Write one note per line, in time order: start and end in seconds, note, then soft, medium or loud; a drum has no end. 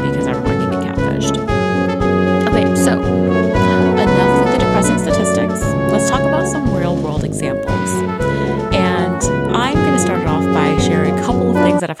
0.00 0.37 C#2 medium
0.00 1.44 A3 medium
0.00 0.93 B3 medium
0.00 1.44 C#4 medium
0.00 0.30 B4 loud
0.19 0.29 F#3 medium
0.19 0.29 A3 medium
0.19 0.29 C#4 medium
0.19 snare medium
0.32 0.38 A4 medium
0.32 0.38 A4 loud
0.32 snare medium
0.45 0.89 F#2 medium
0.45 0.72 A4 loud
0.45 0.69 A4 loud
0.45 concert bass drum medium
0.45 snare medium
0.59 snare medium
0.70 0.80 F#3 medium
0.70 0.80 A3 medium
0.70 0.80 C#4 medium
0.70 0.97 F#4 medium
0.70 0.97 F#4 loud
0.70 snare medium
0.96 1.40 C#2 medium
0.96 1.50 A3 medium
0.96 1.08 B4 loud
0.96 1.09 B4 loud
0.96 concert bass drum medium
0.96 snare medium
1.22 1.33 F#3 medium
1.22 1.33 A3 medium
1.22 1.33 C#4 medium
1.22 1.47 A4 medium
1.22 1.47 A4 loud
1.36 snare medium
1.47 1.92 F#2 loud
1.47 3.56 F3 medium
1.47 3.51 C#4 medium
1.47 2.02 C#4 loud
1.47 1.84 G#4 loud
1.47 1.85 G#4 loud
1.47 concert bass drum medium
1.47 snare medium
1.47 crash soft
1.75 1.84 F3 medium
1.75 1.84 B3 medium
1.75 1.84 C#4 medium
1.75 snare medium
1.87 1.93 A4 medium
1.87 1.94 A4 loud
2.00 2.43 F#2 loud
2.00 2.26 B3 medium
2.00 3.25 G#4 loud
2.00 concert bass drum medium
2.00 snare medium
2.26 2.36 F3 medium
2.26 2.36 B3 medium
2.26 2.36 C#4 medium
2.26 2.39 C#4 medium
2.26 snare medium
2.39 snare medium
2.52 2.95 F#2 loud
2.52 3.07 C#4 loud
2.52 concert bass drum medium
2.52 snare medium
2.65 snare medium
2.77 2.86 F3 medium
2.77 2.86 B3 medium
2.77 2.86 C#4 medium
2.77 snare medium
3.03 3.47 F#2 loud
3.03 3.30 B3 loud
3.03 concert bass drum medium
3.03 snare medium
3.29 3.38 F3 medium
3.29 3.58 A3 loud
3.29 3.39 B3 medium
3.29 3.39 C#4 medium
3.29 3.41 C#5 loud
3.29 3.55 C#5 loud
3.42 snare medium
3.54 3.98 F#2 loud
3.54 5.45 F#3 loud
3.54 5.45 A3 loud
3.54 5.10 B3 loud
3.54 3.91 B4 loud
3.54 concert bass drum loud
3.54 snare medium
3.54 crash soft
3.80 3.90 F#3 medium
3.80 3.90 A3 medium
3.80 3.90 C#4 loud
3.80 snare medium
3.93 4.07 A4 loud
3.93 4.06 A4 loud
4.06 4.50 C#2 loud
4.06 4.45 B4 loud
4.06 4.43 B4 loud
4.06 concert bass drum medium
4.06 snare medium
4.32 4.41 F#3 medium
4.32 4.41 A3 medium
4.32 4.42 C#4 medium
4.32 snare medium
4.45 4.57 A4 loud
4.45 4.57 A4 medium
4.45 snare medium
4.58 5.02 B1 loud
4.58 4.82 A4 loud
4.58 4.70 A4 loud
4.58 concert bass drum medium
4.58 snare medium
4.71 snare medium
4.84 4.93 F#3 medium
4.84 4.94 A3 medium
4.84 4.93 D4 medium
4.84 4.96 B4 loud
4.84 snare medium
5.10 5.53 F#2 loud
5.10 5.63 A3 medium
5.10 5.46 D5 loud
5.10 5.50 D5 loud
5.10 concert bass drum medium
5.10 snare medium
5.35 5.45 F#3 medium
5.35 5.44 A3 medium
5.35 5.45 D4 medium
5.49 5.62 A4 medium
5.49 5.60 A4 loud
5.49 snare medium
5.61 6.01 C#2 medium
5.61 6.61 F#3 medium
5.61 6.61 A3 medium
5.61 7.42 C#4 loud
5.61 7.12 C#5 loud
5.61 concert bass drum medium
5.61 snare medium
5.61 crash soft
5.87 5.97 F#3 medium
5.87 5.97 A3 medium
5.87 5.97 F#4 medium
5.87 snare medium
6.13 6.56 C#2 medium
6.13 concert bass drum medium
6.13 snare medium
6.39 6.48 F#3 medium
6.39 6.48 A3 medium
6.39 6.48 F#4 medium
6.39 snare medium
6.53 snare medium
6.65 7.08 C#2 medium
6.65 7.43 F3 medium
6.65 7.43 G#3 medium
6.65 concert bass drum medium
6.65 snare medium
6.90 7.00 G#3 medium
6.90 7.00 C#4 medium
6.90 7.00 F4 medium
7.16 7.59 G#1 medium
7.16 concert bass drum medium
7.16 snare medium
7.41 7.51 G#3 medium
7.41 7.50 C#4 medium
7.41 7.50 F4 medium
7.41 7.66 C#5 medium
7.67 8.11 F#2 medium
7.67 9.70 F#3 medium
7.67 9.70 A3 medium
7.67 8.03 B4 loud
7.67 8.07 B4 loud
7.67 concert bass drum medium
7.67 snare medium
7.67 crash medium
7.92 8.02 A3 medium
7.92 8.02 C#4 medium
7.92 8.02 F#4 medium
7.92 snare medium
8.07 8.12 A4 medium
8.07 8.19 A4 loud
8.19 8.62 C#2 medium
8.19 8.68 A3 medium
8.19 8.55 B4 loud
8.19 concert bass drum medium
8.19 snare medium
8.44 8.54 A3 medium
8.44 8.54 C#4 medium
8.44 8.54 F#4 medium
8.44 snare medium
8.58 8.70 A4 medium
8.58 snare medium
8.70 9.14 F#2 medium
8.70 9.19 C#4 medium
8.70 8.98 A4 loud
8.70 8.95 A4 medium
8.70 concert bass drum medium
8.70 snare medium
8.84 snare medium
8.95 9.05 A3 medium
8.95 9.05 C#4 medium
8.95 9.05 F#4 medium
8.95 9.22 F#4 medium
8.95 9.23 F#4 loud
8.95 snare medium
9.21 9.65 C#2 medium
9.21 10.27 B3 medium
9.21 9.46 B4 loud
9.21 9.50 B4 loud
9.21 concert bass drum medium
9.21 snare medium
9.47 9.58 A3 medium
9.47 9.58 C#4 medium
9.47 9.58 F#4 medium
9.47 9.74 A4 medium
9.62 snare medium
9.72 10.17 F#2 loud
9.72 11.76 F3 medium
9.72 11.77 C#4 medium
9.72 10.09 G#4 loud
9.72 10.10 G#4 loud
9.72 concert bass drum loud
9.72 snare medium
9.72 crash soft
10.00 10.09 B3 medium
10.00 10.09 C#4 medium
10.00 10.10 F4 medium
10.00 snare medium
10.12 10.24 A4 medium
10.12 10.25 A4 loud
10.25 10.69 F#2 loud
10.25 10.76 C#4 medium
10.25 11.54 G#4 loud
10.25 11.51 G#4 loud
10.25 concert bass drum medium
10.25 snare medium
10.52 10.61 B3 medium
10.52 10.61 C#4 medium
10.52 10.61 F4 medium
10.52 snare medium
10.65 snare medium
10.77 11.20 F#2 loud
10.77 10.88 B3 loud
10.77 concert bass drum medium
10.77 snare medium
10.91 snare medium
11.03 11.13 B3 medium
11.03 11.27 C#4 medium
11.03 11.13 C#4 medium
11.03 11.13 F4 medium
11.03 snare medium
11.28 11.72 F#2 loud
11.28 11.52 B3 loud
11.28 concert bass drum medium
11.28 snare medium
11.55 11.65 B3 medium
11.55 11.65 C#4 medium
11.55 11.80 D4 loud
11.55 11.65 F4 medium
11.55 11.67 B4 loud
11.68 snare medium